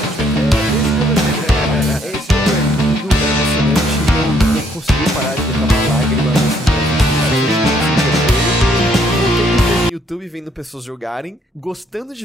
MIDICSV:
0, 0, Header, 1, 9, 480
1, 0, Start_track
1, 0, Tempo, 647948
1, 380, Time_signature, 4, 2, 24, 8
1, 7329, End_track
2, 0, Start_track
2, 0, Title_t, "Lead electric guitar"
2, 0, Program_c, 0, 29
2, 6387, Note_on_c, 0, 67, 84
2, 6512, Note_off_c, 0, 67, 0
2, 6512, Note_on_c, 0, 65, 78
2, 6737, Note_off_c, 0, 65, 0
2, 6751, Note_on_c, 0, 67, 82
2, 6871, Note_off_c, 0, 67, 0
2, 6871, Note_on_c, 0, 65, 85
2, 7329, Note_off_c, 0, 65, 0
2, 7329, End_track
3, 0, Start_track
3, 0, Title_t, "Distorted electric guitar"
3, 0, Program_c, 1, 30
3, 6161, Note_on_c, 1, 62, 93
3, 6840, Note_off_c, 1, 62, 0
3, 6849, Note_on_c, 1, 62, 76
3, 7329, Note_off_c, 1, 62, 0
3, 7329, End_track
4, 0, Start_track
4, 0, Title_t, "Overdriven electric guitar"
4, 0, Program_c, 2, 29
4, 139, Note_on_c, 2, 50, 62
4, 145, Note_on_c, 2, 57, 68
4, 254, Note_off_c, 2, 50, 0
4, 257, Note_off_c, 2, 57, 0
4, 263, Note_on_c, 2, 50, 60
4, 266, Note_on_c, 2, 57, 67
4, 380, Note_off_c, 2, 57, 0
4, 382, Note_off_c, 2, 50, 0
4, 389, Note_on_c, 2, 57, 92
4, 393, Note_on_c, 2, 64, 105
4, 497, Note_off_c, 2, 57, 0
4, 499, Note_off_c, 2, 64, 0
4, 510, Note_on_c, 2, 50, 61
4, 511, Note_on_c, 2, 57, 64
4, 619, Note_off_c, 2, 50, 0
4, 622, Note_off_c, 2, 57, 0
4, 628, Note_on_c, 2, 50, 61
4, 631, Note_on_c, 2, 57, 76
4, 741, Note_off_c, 2, 50, 0
4, 741, Note_off_c, 2, 57, 0
4, 750, Note_on_c, 2, 50, 64
4, 750, Note_on_c, 2, 57, 70
4, 861, Note_off_c, 2, 57, 0
4, 862, Note_off_c, 2, 50, 0
4, 870, Note_on_c, 2, 57, 71
4, 871, Note_on_c, 2, 50, 66
4, 981, Note_off_c, 2, 50, 0
4, 985, Note_off_c, 2, 57, 0
4, 1108, Note_on_c, 2, 50, 88
4, 1109, Note_on_c, 2, 57, 98
4, 1214, Note_off_c, 2, 50, 0
4, 1218, Note_off_c, 2, 57, 0
4, 1223, Note_on_c, 2, 50, 65
4, 1228, Note_on_c, 2, 57, 70
4, 1414, Note_off_c, 2, 50, 0
4, 1417, Note_off_c, 2, 57, 0
4, 1710, Note_on_c, 2, 55, 90
4, 1715, Note_on_c, 2, 62, 90
4, 1818, Note_off_c, 2, 55, 0
4, 1821, Note_off_c, 2, 62, 0
4, 1833, Note_on_c, 2, 50, 64
4, 1838, Note_on_c, 2, 57, 71
4, 2019, Note_off_c, 2, 50, 0
4, 2021, Note_off_c, 2, 57, 0
4, 2066, Note_on_c, 2, 50, 65
4, 2070, Note_on_c, 2, 57, 67
4, 2183, Note_off_c, 2, 50, 0
4, 2186, Note_off_c, 2, 57, 0
4, 2309, Note_on_c, 2, 50, 91
4, 2312, Note_on_c, 2, 57, 104
4, 2314, Note_on_c, 2, 62, 103
4, 2658, Note_off_c, 2, 50, 0
4, 2659, Note_off_c, 2, 57, 0
4, 2660, Note_off_c, 2, 62, 0
4, 2669, Note_on_c, 2, 50, 60
4, 2669, Note_on_c, 2, 57, 78
4, 2776, Note_off_c, 2, 50, 0
4, 2779, Note_off_c, 2, 57, 0
4, 2785, Note_on_c, 2, 50, 71
4, 2788, Note_on_c, 2, 57, 71
4, 2974, Note_off_c, 2, 50, 0
4, 2976, Note_off_c, 2, 57, 0
4, 3024, Note_on_c, 2, 51, 92
4, 3031, Note_on_c, 2, 58, 103
4, 3135, Note_off_c, 2, 51, 0
4, 3138, Note_off_c, 2, 58, 0
4, 3139, Note_on_c, 2, 50, 64
4, 3145, Note_on_c, 2, 57, 68
4, 3259, Note_off_c, 2, 50, 0
4, 3262, Note_off_c, 2, 57, 0
4, 3270, Note_on_c, 2, 50, 64
4, 3273, Note_on_c, 2, 57, 73
4, 3379, Note_off_c, 2, 50, 0
4, 3386, Note_off_c, 2, 57, 0
4, 3625, Note_on_c, 2, 50, 96
4, 3631, Note_on_c, 2, 57, 91
4, 3735, Note_off_c, 2, 50, 0
4, 3737, Note_off_c, 2, 57, 0
4, 3985, Note_on_c, 2, 50, 64
4, 3992, Note_on_c, 2, 57, 73
4, 4093, Note_off_c, 2, 50, 0
4, 4099, Note_off_c, 2, 57, 0
4, 4102, Note_on_c, 2, 50, 68
4, 4108, Note_on_c, 2, 57, 74
4, 4207, Note_off_c, 2, 57, 0
4, 4216, Note_on_c, 2, 57, 95
4, 4220, Note_off_c, 2, 50, 0
4, 4224, Note_on_c, 2, 64, 103
4, 4330, Note_off_c, 2, 57, 0
4, 4334, Note_off_c, 2, 64, 0
4, 4341, Note_on_c, 2, 50, 66
4, 4342, Note_on_c, 2, 57, 67
4, 4454, Note_off_c, 2, 57, 0
4, 4455, Note_off_c, 2, 50, 0
4, 4463, Note_on_c, 2, 57, 76
4, 4464, Note_on_c, 2, 50, 67
4, 4577, Note_off_c, 2, 57, 0
4, 4581, Note_off_c, 2, 50, 0
4, 4586, Note_on_c, 2, 57, 68
4, 4589, Note_on_c, 2, 50, 61
4, 4690, Note_off_c, 2, 50, 0
4, 4693, Note_off_c, 2, 57, 0
4, 4699, Note_on_c, 2, 50, 62
4, 4702, Note_on_c, 2, 57, 68
4, 4818, Note_off_c, 2, 50, 0
4, 4820, Note_off_c, 2, 57, 0
4, 4941, Note_on_c, 2, 51, 94
4, 4942, Note_on_c, 2, 63, 90
4, 4944, Note_on_c, 2, 58, 91
4, 5172, Note_off_c, 2, 51, 0
4, 5172, Note_off_c, 2, 63, 0
4, 5173, Note_off_c, 2, 58, 0
4, 5179, Note_on_c, 2, 50, 96
4, 5187, Note_on_c, 2, 57, 101
4, 5188, Note_on_c, 2, 62, 100
4, 5410, Note_off_c, 2, 50, 0
4, 5414, Note_off_c, 2, 57, 0
4, 5415, Note_off_c, 2, 62, 0
4, 5424, Note_on_c, 2, 60, 89
4, 5431, Note_on_c, 2, 67, 88
4, 5533, Note_off_c, 2, 60, 0
4, 5536, Note_off_c, 2, 67, 0
4, 5537, Note_on_c, 2, 57, 87
4, 5544, Note_on_c, 2, 64, 94
4, 5649, Note_off_c, 2, 57, 0
4, 5653, Note_off_c, 2, 64, 0
4, 5663, Note_on_c, 2, 50, 81
4, 5666, Note_on_c, 2, 57, 98
4, 5772, Note_off_c, 2, 50, 0
4, 5774, Note_off_c, 2, 57, 0
4, 5778, Note_on_c, 2, 51, 83
4, 5785, Note_on_c, 2, 58, 89
4, 5890, Note_off_c, 2, 51, 0
4, 5893, Note_off_c, 2, 58, 0
4, 5894, Note_on_c, 2, 50, 91
4, 5897, Note_on_c, 2, 57, 95
4, 5900, Note_on_c, 2, 62, 86
4, 6127, Note_off_c, 2, 50, 0
4, 6129, Note_off_c, 2, 57, 0
4, 6131, Note_off_c, 2, 62, 0
4, 6144, Note_on_c, 2, 46, 91
4, 6148, Note_on_c, 2, 53, 87
4, 6148, Note_on_c, 2, 58, 104
4, 6370, Note_off_c, 2, 46, 0
4, 6371, Note_off_c, 2, 53, 0
4, 6379, Note_on_c, 2, 46, 82
4, 6380, Note_on_c, 2, 53, 84
4, 6381, Note_off_c, 2, 58, 0
4, 6384, Note_on_c, 2, 58, 94
4, 6609, Note_off_c, 2, 46, 0
4, 6610, Note_off_c, 2, 53, 0
4, 6617, Note_on_c, 2, 46, 90
4, 6619, Note_off_c, 2, 58, 0
4, 6619, Note_on_c, 2, 53, 97
4, 6622, Note_on_c, 2, 58, 98
4, 6847, Note_off_c, 2, 46, 0
4, 6847, Note_off_c, 2, 53, 0
4, 6856, Note_on_c, 2, 46, 77
4, 6856, Note_on_c, 2, 53, 83
4, 6860, Note_off_c, 2, 58, 0
4, 6863, Note_on_c, 2, 58, 85
4, 7091, Note_off_c, 2, 46, 0
4, 7093, Note_off_c, 2, 53, 0
4, 7094, Note_off_c, 2, 58, 0
4, 7100, Note_on_c, 2, 46, 94
4, 7102, Note_on_c, 2, 53, 100
4, 7103, Note_on_c, 2, 58, 98
4, 7324, Note_off_c, 2, 46, 0
4, 7326, Note_off_c, 2, 53, 0
4, 7329, Note_off_c, 2, 58, 0
4, 7329, End_track
5, 0, Start_track
5, 0, Title_t, "Picked electric bass"
5, 0, Program_c, 3, 34
5, 140, Note_on_c, 3, 38, 82
5, 251, Note_off_c, 3, 38, 0
5, 257, Note_on_c, 3, 38, 73
5, 370, Note_off_c, 3, 38, 0
5, 384, Note_on_c, 3, 45, 87
5, 494, Note_off_c, 3, 45, 0
5, 499, Note_on_c, 3, 38, 81
5, 611, Note_off_c, 3, 38, 0
5, 620, Note_on_c, 3, 38, 75
5, 732, Note_off_c, 3, 38, 0
5, 737, Note_on_c, 3, 38, 74
5, 851, Note_off_c, 3, 38, 0
5, 861, Note_on_c, 3, 38, 76
5, 972, Note_off_c, 3, 38, 0
5, 1105, Note_on_c, 3, 38, 91
5, 1215, Note_off_c, 3, 38, 0
5, 1225, Note_on_c, 3, 38, 79
5, 1446, Note_off_c, 3, 38, 0
5, 1706, Note_on_c, 3, 43, 90
5, 1815, Note_off_c, 3, 43, 0
5, 1822, Note_on_c, 3, 38, 82
5, 2045, Note_off_c, 3, 38, 0
5, 2060, Note_on_c, 3, 38, 81
5, 2172, Note_off_c, 3, 38, 0
5, 2305, Note_on_c, 3, 38, 91
5, 2637, Note_off_c, 3, 38, 0
5, 2659, Note_on_c, 3, 38, 75
5, 2771, Note_off_c, 3, 38, 0
5, 2782, Note_on_c, 3, 38, 83
5, 3004, Note_off_c, 3, 38, 0
5, 3024, Note_on_c, 3, 39, 93
5, 3134, Note_off_c, 3, 39, 0
5, 3144, Note_on_c, 3, 38, 79
5, 3254, Note_off_c, 3, 38, 0
5, 3263, Note_on_c, 3, 38, 81
5, 3373, Note_off_c, 3, 38, 0
5, 3624, Note_on_c, 3, 38, 93
5, 3733, Note_off_c, 3, 38, 0
5, 3988, Note_on_c, 3, 38, 79
5, 4095, Note_off_c, 3, 38, 0
5, 4108, Note_on_c, 3, 38, 72
5, 4215, Note_off_c, 3, 38, 0
5, 4223, Note_on_c, 3, 45, 90
5, 4332, Note_off_c, 3, 45, 0
5, 4346, Note_on_c, 3, 38, 79
5, 4454, Note_off_c, 3, 38, 0
5, 4466, Note_on_c, 3, 38, 74
5, 4574, Note_off_c, 3, 38, 0
5, 4583, Note_on_c, 3, 38, 77
5, 4692, Note_off_c, 3, 38, 0
5, 4700, Note_on_c, 3, 38, 83
5, 4810, Note_off_c, 3, 38, 0
5, 4942, Note_on_c, 3, 39, 94
5, 5162, Note_off_c, 3, 39, 0
5, 5184, Note_on_c, 3, 38, 99
5, 5404, Note_off_c, 3, 38, 0
5, 5419, Note_on_c, 3, 48, 92
5, 5529, Note_off_c, 3, 48, 0
5, 5540, Note_on_c, 3, 45, 92
5, 5650, Note_off_c, 3, 45, 0
5, 5655, Note_on_c, 3, 38, 88
5, 5767, Note_off_c, 3, 38, 0
5, 5776, Note_on_c, 3, 39, 92
5, 5888, Note_off_c, 3, 39, 0
5, 5894, Note_on_c, 3, 38, 92
5, 6118, Note_off_c, 3, 38, 0
5, 6141, Note_on_c, 3, 34, 88
5, 6560, Note_off_c, 3, 34, 0
5, 6618, Note_on_c, 3, 34, 82
5, 6828, Note_off_c, 3, 34, 0
5, 6859, Note_on_c, 3, 34, 83
5, 7069, Note_off_c, 3, 34, 0
5, 7100, Note_on_c, 3, 34, 86
5, 7309, Note_off_c, 3, 34, 0
5, 7329, End_track
6, 0, Start_track
6, 0, Title_t, "Muted distorted electric guitar strokes"
6, 28, Note_on_c, 9, 29, 58
6, 102, Note_off_c, 9, 29, 0
6, 993, Note_on_c, 9, 29, 62
6, 1067, Note_off_c, 9, 29, 0
6, 1590, Note_on_c, 9, 29, 59
6, 1664, Note_off_c, 9, 29, 0
6, 2197, Note_on_c, 9, 29, 57
6, 2271, Note_off_c, 9, 29, 0
6, 3380, Note_on_c, 9, 29, 60
6, 3454, Note_off_c, 9, 29, 0
6, 3747, Note_on_c, 9, 29, 57
6, 3821, Note_off_c, 9, 29, 0
6, 3867, Note_on_c, 9, 29, 57
6, 3942, Note_off_c, 9, 29, 0
6, 4821, Note_on_c, 9, 29, 63
6, 4895, Note_off_c, 9, 29, 0
6, 7329, End_track
7, 0, Start_track
7, 0, Title_t, "Muted overdriven electric guitar strokes"
7, 25, Note_on_c, 9, 29, 58
7, 99, Note_off_c, 9, 29, 0
7, 989, Note_on_c, 9, 29, 56
7, 1064, Note_off_c, 9, 29, 0
7, 1590, Note_on_c, 9, 29, 58
7, 1664, Note_off_c, 9, 29, 0
7, 2193, Note_on_c, 9, 29, 59
7, 2267, Note_off_c, 9, 29, 0
7, 3388, Note_on_c, 9, 29, 56
7, 3462, Note_off_c, 9, 29, 0
7, 3747, Note_on_c, 9, 29, 59
7, 3821, Note_off_c, 9, 29, 0
7, 3872, Note_on_c, 9, 29, 57
7, 3946, Note_off_c, 9, 29, 0
7, 4825, Note_on_c, 9, 29, 58
7, 4900, Note_off_c, 9, 29, 0
7, 7329, End_track
8, 0, Start_track
8, 0, Title_t, "Muted picked electric bass strokes"
8, 23, Note_on_c, 9, 29, 39
8, 97, Note_off_c, 9, 29, 0
8, 988, Note_on_c, 9, 29, 42
8, 1062, Note_off_c, 9, 29, 0
8, 1582, Note_on_c, 9, 29, 40
8, 1656, Note_off_c, 9, 29, 0
8, 2183, Note_on_c, 9, 29, 39
8, 2257, Note_off_c, 9, 29, 0
8, 3744, Note_on_c, 9, 29, 42
8, 3818, Note_off_c, 9, 29, 0
8, 3869, Note_on_c, 9, 29, 41
8, 3943, Note_off_c, 9, 29, 0
8, 4820, Note_on_c, 9, 29, 40
8, 4894, Note_off_c, 9, 29, 0
8, 7329, End_track
9, 0, Start_track
9, 0, Title_t, "Drums"
9, 381, Note_on_c, 9, 46, 62
9, 383, Note_on_c, 9, 36, 100
9, 456, Note_off_c, 9, 46, 0
9, 457, Note_off_c, 9, 36, 0
9, 860, Note_on_c, 9, 46, 57
9, 864, Note_on_c, 9, 38, 114
9, 934, Note_off_c, 9, 46, 0
9, 938, Note_off_c, 9, 38, 0
9, 1103, Note_on_c, 9, 36, 109
9, 1178, Note_off_c, 9, 36, 0
9, 1348, Note_on_c, 9, 46, 59
9, 1422, Note_off_c, 9, 46, 0
9, 1705, Note_on_c, 9, 36, 99
9, 1708, Note_on_c, 9, 38, 31
9, 1779, Note_off_c, 9, 36, 0
9, 1782, Note_off_c, 9, 38, 0
9, 1822, Note_on_c, 9, 46, 53
9, 1826, Note_on_c, 9, 38, 102
9, 1896, Note_off_c, 9, 46, 0
9, 1900, Note_off_c, 9, 38, 0
9, 2305, Note_on_c, 9, 49, 97
9, 2306, Note_on_c, 9, 36, 97
9, 2379, Note_off_c, 9, 49, 0
9, 2380, Note_off_c, 9, 36, 0
9, 2782, Note_on_c, 9, 46, 64
9, 2786, Note_on_c, 9, 38, 114
9, 2856, Note_off_c, 9, 46, 0
9, 2860, Note_off_c, 9, 38, 0
9, 3024, Note_on_c, 9, 36, 104
9, 3099, Note_off_c, 9, 36, 0
9, 3264, Note_on_c, 9, 36, 86
9, 3265, Note_on_c, 9, 46, 59
9, 3338, Note_off_c, 9, 36, 0
9, 3339, Note_off_c, 9, 46, 0
9, 3624, Note_on_c, 9, 36, 98
9, 3630, Note_on_c, 9, 38, 31
9, 3698, Note_off_c, 9, 36, 0
9, 3704, Note_off_c, 9, 38, 0
9, 3747, Note_on_c, 9, 46, 62
9, 3751, Note_on_c, 9, 38, 105
9, 3821, Note_off_c, 9, 46, 0
9, 3825, Note_off_c, 9, 38, 0
9, 4224, Note_on_c, 9, 36, 104
9, 4224, Note_on_c, 9, 46, 62
9, 4298, Note_off_c, 9, 36, 0
9, 4298, Note_off_c, 9, 46, 0
9, 4708, Note_on_c, 9, 46, 61
9, 4712, Note_on_c, 9, 38, 112
9, 4782, Note_off_c, 9, 46, 0
9, 4786, Note_off_c, 9, 38, 0
9, 4943, Note_on_c, 9, 36, 103
9, 5017, Note_off_c, 9, 36, 0
9, 5183, Note_on_c, 9, 36, 100
9, 5184, Note_on_c, 9, 46, 59
9, 5258, Note_off_c, 9, 36, 0
9, 5258, Note_off_c, 9, 46, 0
9, 5552, Note_on_c, 9, 38, 30
9, 5626, Note_off_c, 9, 38, 0
9, 5668, Note_on_c, 9, 38, 61
9, 5742, Note_off_c, 9, 38, 0
9, 5907, Note_on_c, 9, 38, 94
9, 5981, Note_off_c, 9, 38, 0
9, 6026, Note_on_c, 9, 38, 85
9, 6100, Note_off_c, 9, 38, 0
9, 6137, Note_on_c, 9, 57, 107
9, 6140, Note_on_c, 9, 36, 104
9, 6211, Note_off_c, 9, 57, 0
9, 6214, Note_off_c, 9, 36, 0
9, 6381, Note_on_c, 9, 36, 77
9, 6455, Note_off_c, 9, 36, 0
9, 6622, Note_on_c, 9, 46, 58
9, 6626, Note_on_c, 9, 38, 101
9, 6697, Note_off_c, 9, 46, 0
9, 6700, Note_off_c, 9, 38, 0
9, 7100, Note_on_c, 9, 36, 80
9, 7103, Note_on_c, 9, 46, 59
9, 7174, Note_off_c, 9, 36, 0
9, 7177, Note_off_c, 9, 46, 0
9, 7329, End_track
0, 0, End_of_file